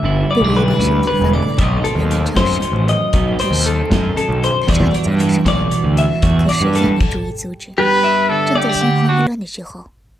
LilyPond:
<<
  \new Staff \with { instrumentName = "Clean electric guitar" } { \time 6/8 \key e \minor \tempo 4. = 77 e''8 d''8 b'4 b'8 d''8 | dis''8 a'4 c''4 dis''8~ | dis''8 c''8 a'4 a'8 c''8 | d''8 r4 d''4 e''8~ |
e''8 d''8 a'4 r4 | g'8 e''4 d''8 fis''4 | }
  \new Staff \with { instrumentName = "Trumpet" } { \time 6/8 \key e \minor r2. | r2. | r2. | r2. |
r2. | b'4 a'8 g'4 fis'8 | }
  \new Staff \with { instrumentName = "Clean electric guitar" } { \time 6/8 \key e \minor << { e'8 b16 d'2~ d'16 | <dis a c' dis'>8 c'4 dis'4. | dis'8 c'4 dis'4. | <e g d' fis'>8 d'4 fis'4. |
fis'8 d'4 r4. | b8 d'8 b8 b16 d'8. d'8 | } \\ { <g, d>4 d8 fis,8 g,8 a,8 | b,4 dis4 fis,4 | b,4 dis4 fis,4 | e,4 e4 b,4 |
r4 e8 r4. | g,4 d4 d,4 | } >> }
  \new Staff \with { instrumentName = "Picked electric bass" } { \clef bass \time 6/8 \key e \minor g,,8 r16 b,,8. d,8 r16 e,,8 r16 | b,,8 r16 dis,8. fis,8 r16 a,,8 r16 | b,,8 r16 dis,8. fis,8 r16 b,,8 r16 | e,8 r16 g,8. b,,8 r16 d,8 r16 |
e,8 r16 g,8. r4. | r2. | }
  \new DrumStaff \with { instrumentName = "Drums" } \drummode { \time 6/8 r4. r4. | <hh bd>8 hh8 hh8 <hh bd sn>8 hh8 hh8 | <hh bd>8 hh8 hh8 <hh bd sn>8 hh8 hh8 | <hh bd>8 hh8 hh8 <hh bd sn>8 hh8 hh8 |
<hh bd>8 hh8 hh8 <cymc bd>4. | r4. r4. | }
>>